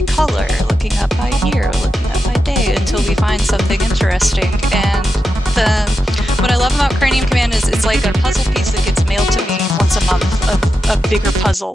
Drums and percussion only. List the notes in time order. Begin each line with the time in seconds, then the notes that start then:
0.08 open hi-hat
0.18 closed hi-hat
0.28 kick, snare, closed hi-hat
0.39 closed hi-hat
0.49 open hi-hat
0.59 closed hi-hat
0.70 kick, closed hi-hat
0.80 closed hi-hat
0.90 open hi-hat
1.01 closed hi-hat
1.11 kick, snare, closed hi-hat
1.21 closed hi-hat
1.32 open hi-hat
1.42 closed hi-hat
1.52 kick, closed hi-hat
1.63 closed hi-hat
1.73 open hi-hat
1.83 closed hi-hat
1.94 kick, snare, closed hi-hat
2.04 closed hi-hat
2.14 open hi-hat
2.25 closed hi-hat
2.35 kick, closed hi-hat
2.46 closed hi-hat
2.56 open hi-hat
2.66 closed hi-hat
2.77 kick, snare, closed hi-hat
2.87 closed hi-hat
2.97 open hi-hat
3.08 closed hi-hat
3.18 kick, closed hi-hat
3.28 cross-stick, closed hi-hat
3.39 open hi-hat
3.49 cross-stick, closed hi-hat
3.59 kick, snare, closed hi-hat
3.70 cross-stick, closed hi-hat
3.80 open hi-hat
3.90 closed hi-hat
4.01 kick, cross-stick, closed hi-hat
4.11 closed hi-hat
4.21 cross-stick, open hi-hat
4.32 closed hi-hat
4.42 kick, cross-stick, snare, closed hi-hat
4.52 closed hi-hat
4.63 open hi-hat
4.73 cross-stick, closed hi-hat
4.83 kick, closed hi-hat
4.94 cross-stick, closed hi-hat
5.04 open hi-hat
5.15 cross-stick, closed hi-hat
5.25 kick, snare, closed hi-hat
5.35 closed hi-hat
5.46 cross-stick, open hi-hat
5.56 closed hi-hat
5.66 kick, cross-stick, closed hi-hat
5.77 closed hi-hat
5.87 cross-stick, open hi-hat
5.97 closed hi-hat
6.08 kick, snare, closed hi-hat
6.18 cross-stick, closed hi-hat
6.28 open hi-hat
6.39 cross-stick, closed hi-hat
6.49 kick, closed hi-hat
6.59 cross-stick, closed hi-hat
6.70 open hi-hat
6.80 closed hi-hat
6.90 kick, cross-stick, snare, closed hi-hat
7.01 closed hi-hat
7.11 cross-stick, open hi-hat
7.21 closed hi-hat
7.32 kick, cross-stick, closed hi-hat
7.42 closed hi-hat
7.52 open hi-hat
7.63 cross-stick, closed hi-hat
7.73 kick, snare, closed hi-hat
7.83 cross-stick, closed hi-hat
7.94 open hi-hat
8.04 cross-stick, closed hi-hat
8.15 kick, closed hi-hat
8.25 closed hi-hat
8.35 cross-stick, open hi-hat
8.46 closed hi-hat
8.56 kick, cross-stick, snare, closed hi-hat
8.66 closed hi-hat
8.77 open hi-hat
8.87 closed hi-hat
8.97 kick, closed hi-hat
9.08 cross-stick, closed hi-hat
9.18 open hi-hat
9.28 cross-stick, closed hi-hat
9.39 snare, closed hi-hat
9.49 cross-stick, closed hi-hat
9.59 open hi-hat
9.70 closed hi-hat
9.80 kick, cross-stick, closed hi-hat, crash
9.90 closed hi-hat
10.01 open hi-hat
10.11 cross-stick
10.21 kick, snare, closed hi-hat
10.32 cross-stick, closed hi-hat
10.42 open hi-hat
10.52 closed hi-hat
10.63 kick, cross-stick, closed hi-hat
10.73 closed hi-hat
10.84 cross-stick, open hi-hat
10.94 closed hi-hat
11.04 kick, snare, closed hi-hat
11.15 cross-stick, closed hi-hat
11.25 open hi-hat
11.35 cross-stick, closed hi-hat
11.46 kick, closed hi-hat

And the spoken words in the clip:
color, looking up by year, looking up by day until we find something interesting. And the what I love about Cranium Command is it's like a puzzle piece that gets mailed to me once a month of a bigger puzzle.